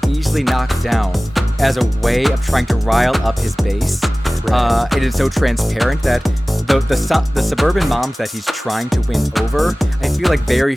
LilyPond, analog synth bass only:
\new Staff \with { instrumentName = "Analog synth bass" } { \clef bass \time 4/4 \key e \mixolydian \tempo 4 = 135 r8 a,,8 r8 e,,8 r8 a,,8 a,,8 a,,8 | r8 fis,,8 r8 e,,8 r8 fis,,8 fis,,8 fis,,8 | r8 fis,,8 r8 e,,8 r8 fis,,8 fis,,8 fis,,8 | r8 a,,8 r8 e,,8 r8 a,,8 a,,8 a,,8 |
r8 a,,8 r8 e,,8 r2 | r8 d,8 r8 a,,8 r8 d,8 d,8 d,8 | }